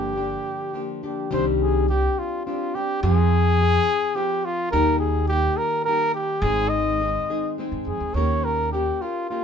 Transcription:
Already playing: G1 G2 D3 F3 A#3 D4 G4
0.16 F3 A#3 D4 G4
0.74 F3 A#3 D4 G4
1.03 F3 A#3 D4 G4
1.31 C2 C3 D#3 G3 C4 D4 G4 C5
1.62 G#4
1.89 G3 C4 D4 G4
2.19 F4
2.46 G3 C4 D4 F4 G4
2.75 G3 C4 D4 G4
3.03 F2 F3 C4 F4 G#4
3.59 F3 C4 F4
4.15 F3 C4 F4 G4 G#4
4.45 F4
4.71 D#2 D#3 G3 A#3 D#4 G4 A#4
4.99 G#4
5.28 G3 A#3 D#4 G4
5.57 A#4
5.84 G3 A#3 D#4 G4 A#4
6.14 G4
6.41 G#1 G#2 D#3 G#3 C4 D#4 G#4
6.69 D#5
7.00 G#3 C4 D#4 G#4
7.30 G#3 C4 D#4 G#4
7.58 G#3 C4 D#4 G#4
7.72 G2
7.87 F2 G#4
8.00 D#2
8.14 D#2 D#3 A#3 C#4 G4 A#4 C#5
8.44 A#4
8.72 A#3 C#4 G4 A#4
9.02 C#4 F4 G4 A#4
9.30 A#3 C#4 F4 G4 A#4

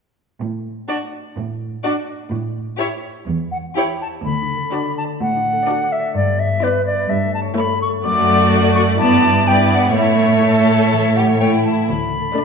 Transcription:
0.40 A2
0.88 D4 F#4 D5
1.37 A2
1.84 D4 F#4 D5
2.32 A2
2.78 E4 G4 C#5
3.27 E2
3.51 F#5
3.75 E4 G4 C#5 G5
4.01 A5
4.24 D2 D3 B5
4.41 D4
4.57 A4
4.72 D4 F#4 D5
4.88 D6
4.97 A5
5.04 D5
5.20 A2 A3 F#5
5.36 D4
5.53 A4
5.67 D4 F#4 D5
5.84 D6
5.92 E5
5.99 D5
6.15 G2 D5
6.31 B3
6.39 E5
6.47 D5
6.62 B3 E4 B4 D5
6.78 E5
6.85 D5
6.94 B4
7.09 G2 E5
7.25 A3
7.34 A5
7.41 C#5
7.57 A3 E4 A4 C#5 B5
7.73 E5
7.81 C#6
7.88 A4
8.04 F#2 A3 F#4 D5 D6
8.20 A3
8.53 A4
8.68 F#5
8.75 C#6
8.83 A4
8.99 G2 B3 E4 D5 A5
9.15 B3
9.32 D5
9.47 B3 E4 B4 D5 G5
9.63 E5
9.72 F#5
9.79 B4
9.94 A2 A3 E4 C#5 E5
10.11 A3
10.27 C#5
10.44 A4
10.76 A4
10.93 E3
11.09 A3
11.16 G4 F#5
11.25 C#5
11.40 A3 E4 A4 C#5 G5
11.56 E5
11.64 A5
11.72 A4
11.88 D2 D3 B5
12.05 D4
12.21 A4
12.35 A3 D4 D5

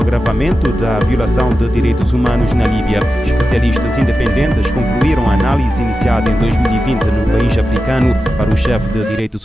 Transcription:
Already playing: A1 G3 C#4 A4
0.01 F#4, kick
0.15 A3
0.26 E1 E3, kick, cross-stick
0.51 kick
0.65 G3, cross-stick
0.90 A3
1.01 E1, kick, cross-stick
1.26 A1 E3
1.40 cross-stick
1.51 A3, kick
1.76 C#2 C#4
2.01 B1 F#3 B3 D4, kick, high conga
2.15 B3, muted conga
2.26 F#1 E5, cross-stick
2.40 low conga
2.51 B3 F#5, kick, muted conga, high conga
2.65 A3, cross-stick
2.90 muted conga
3.01 D5, kick, cross-stick
3.15 F#4
3.26 B1 D4 D5
3.40 cross-stick, mid tom, muted conga
3.51 B3, kick
3.65 A3
3.76 E5, cross-stick, muted conga
4.01 B4 D5, kick, high conga
4.15 B3, muted conga
4.26 F#1 F#3 D5, kick, cross-stick
4.40 low conga
4.51 kick, muted conga, high conga
4.65 A3, cross-stick
4.76 F#5, mid tom, high conga
4.90 B3, muted conga
5.01 F#1 B3 A5, kick, cross-stick, mid tom
5.26 B1 F#3, high conga
5.40 cross-stick, mid tom, muted conga
5.51 kick
5.70 G5
5.76 D4 F#5, muted conga
6.01 A1 G3 A3 C#4 E4 A4, kick, high conga
6.15 A3, muted conga
6.26 E1 E5, cross-stick
6.40 low conga
6.51 A3 F#5, kick, muted conga, high conga
6.65 G3, cross-stick
6.90 muted conga
6.96 E5
7.01 C#5, kick, cross-stick
7.15 E4
7.26 A1 C#4 C#5
7.40 cross-stick, mid tom, muted conga
7.51 A3, kick
7.65 G3
7.76 E5, cross-stick, muted conga
8.01 kick, high conga
8.15 A3, muted conga
8.26 E1 E3 C#5, kick, cross-stick, low conga
8.40 low conga
8.51 kick, muted conga, high conga
8.65 G3, cross-stick
8.76 mid tom, high conga
8.90 A3, muted conga
9.01 C#5

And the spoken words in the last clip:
agravamento da violação de direitos humanos na Líbia. Especialistas independentes concluíram a análise iniciada em 2020 no país africano para o chefe de direitos